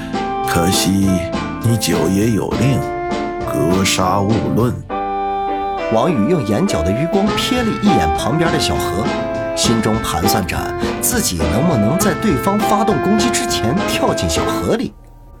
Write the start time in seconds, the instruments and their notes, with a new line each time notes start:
Already playing: fingered electric bass A1, upright piano A2 C4 E4 A4 C5
0.13 tenor saxophone G4, snare, closed hi-hat
0.42 fingered electric bass C2, snare, closed hi-hat
0.72 upright piano C4 E4 A4 C5, clean electric guitar E4 A4 C5 E5, snare, closed hi-hat
1.02 fingered electric bass B1, upright piano C4 E4 A4 C5, kick, closed hi-hat
1.07 tenor saxophone E4
1.18 fingered electric bass A1
1.32 fingered electric bass E2, upright piano C4 E4 A4 C5, kick, snare, closed hi-hat
1.36 tenor saxophone D4
1.61 fingered electric bass A2, closed hi-hat
1.66 tenor saxophone C4
1.91 fingered electric bass C2, upright piano C4 E4 A4 C5, clean electric guitar E4 A4 C5 E5, snare, closed hi-hat
2.22 fingered electric bass C#2, kick, closed hi-hat
2.51 fingered electric bass D2, upright piano D3 D4 F4 A4 D5, tenor saxophone F4, kick, snare, closed hi-hat, muted conga
2.67 muted conga
2.81 fingered electric bass C2, closed hi-hat, high conga
3.09 upright piano D4 F4 A4 D5, clean electric guitar D4 F4 A4 D5, snare, closed hi-hat
3.26 muted conga
3.39 fingered electric bass B1, upright piano D4 F4 A4 D5, kick, closed hi-hat, high conga, low conga
3.44 tenor saxophone E4
3.55 fingered electric bass B1, low conga
3.69 upright piano D4 F4 A4 D5, kick, snare, closed hi-hat, muted conga
3.74 tenor saxophone D4
4.00 fingered electric bass D3, tenor saxophone C4, closed hi-hat, high conga
4.29 fingered electric bass F1, upright piano D4 F4 A4 D5, clean electric guitar D4 F4 A4 D5, snare, closed hi-hat, muted conga
4.45 muted conga, high conga
4.59 fingered electric bass F#1, kick, closed hi-hat, low conga
4.89 upright piano G2 D4 G4 B4 D5, tenor saxophone G4
5.47 horn section B3 D4 G4, clean electric guitar D4 G4 B4 D5, upright piano D4 G4 B4 D5
5.77 horn section B3 D4 G4, upright piano D4 G4 B4 D5, tenor saxophone E4
6.08 upright piano D4 G4 B4 C#5, tenor saxophone D4
6.15 upright piano D5
6.66 upright piano D4 G4 A#4 D5, clean electric guitar D4 G4 B4 D5, tenor saxophone E4, glockenspiel E6
6.73 upright piano B4
7.12 snare
7.25 fingered electric bass C2, upright piano E3 C4 E4 G4 C5, tenor saxophone A4, glockenspiel A6, kick, snare, crash
7.56 fingered electric bass B1, kick, snare, closed hi-hat, high conga
7.84 upright piano C4 E4 G4 C5, clean electric guitar E4 G4 C5 E5, glockenspiel G6, snare, closed hi-hat
7.88 tenor saxophone G4
8.15 fingered electric bass A1, tenor saxophone F4, glockenspiel F6, kick, closed hi-hat, high conga, low conga
8.30 fingered electric bass G1
8.43 fingered electric bass F1, upright piano C4 F4 G#4 C5, horn section C4 F4 G#4, kick, snare, closed hi-hat, muted conga
8.74 fingered electric bass F2, horn section C4 F4 G#4, kick, closed hi-hat, high conga
9.03 fingered electric bass G1, upright piano F3 C4 G#4 C5, horn section F3 C4 G#4, clean electric guitar F4 G#4 C5 F5, snare, closed hi-hat
9.07 tenor saxophone E4, glockenspiel E6
9.19 high conga
9.34 fingered electric bass G#1, closed hi-hat, low conga
9.63 fingered electric bass A1, upright piano A2 C4 E4 A4 C5, tenor saxophone A4, glockenspiel A6, kick, snare, closed hi-hat, muted conga
9.79 closed hi-hat, muted conga
9.93 fingered electric bass G1, kick, snare, closed hi-hat, high conga
10.22 upright piano C4 E4 A4 B4, clean electric guitar E4 A4 C5 E5, tenor saxophone G4, glockenspiel G6, snare, closed hi-hat, muted conga
10.30 upright piano C5
10.52 fingered electric bass F1, tenor saxophone F4, glockenspiel F6, kick, closed hi-hat, high conga, low conga
10.67 fingered electric bass E1
10.81 fingered electric bass G1, upright piano G2 B3 D4 G4 A#4, horn section B3 D4 G4, kick, snare, closed hi-hat, muted conga
10.88 upright piano B4
10.97 muted conga
11.11 fingered electric bass G2, horn section B3 D4 G4, kick, closed hi-hat, high conga
11.39 fingered electric bass A#1, upright piano B3 D4 G4 B4, horn section B3 D4 G4, clean electric guitar D4 G4 B4 D5, tenor saxophone E4, glockenspiel E6, snare, closed hi-hat
11.56 muted conga, high conga
11.69 fingered electric bass B1, closed hi-hat, low conga
11.99 fingered electric bass C2, upright piano E3 C4 E4 G4 C5, tenor saxophone A4, glockenspiel A6, kick, snare, closed hi-hat, muted conga
12.15 closed hi-hat
12.30 fingered electric bass B1, kick, closed hi-hat, high conga
12.44 closed hi-hat
12.59 upright piano C4 D4 G4 C5, clean electric guitar E4 G4 C5 E5, tenor saxophone G4, glockenspiel G6, snare, closed hi-hat, muted conga
12.65 upright piano E4
12.74 muted conga
12.88 fingered electric bass A1, tenor saxophone F4, glockenspiel F6, kick, closed hi-hat, high conga, low conga
13.03 fingered electric bass G1
13.17 fingered electric bass F1, upright piano C4 F4 G#4 C5, horn section C4 F4 G#4, kick, snare, closed hi-hat, muted conga
13.33 muted fingered electric bass stroke
13.47 fingered electric bass F2, horn section C4 F4 G#4, kick, closed hi-hat, high conga
13.76 fingered electric bass G1, upright piano F3 C4 G#4 C5, horn section F3 C4 G#4, tenor saxophone E4, clean electric guitar F4 G#4 C5 F5, glockenspiel E6, snare, closed hi-hat
13.92 muted conga, high conga
14.07 fingered electric bass G#1, closed hi-hat, low conga
14.35 fingered electric bass A1, upright piano A2 C4 E4 A4, clean electric guitar E4 A4 C5 E5, tenor saxophone A4, kick, snare, crash
14.43 upright piano C5